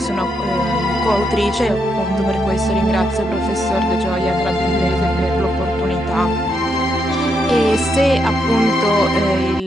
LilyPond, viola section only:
\new Staff \with { instrumentName = "Viola section" } { \time 4/4 \key d \dorian \tempo 4 = 75 << { f'2 g'4 g'4 | f'4 f'2. | e'2 e'2 | } \\ { a2 a4 a8 a8 | c'4 c'2. | c'2 c'2 | } >> }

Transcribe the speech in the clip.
sono eh, coautrice e appunto per questo ringrazio il professor De Gioia Carabellese per l'opportunità. E se appunto eh, il,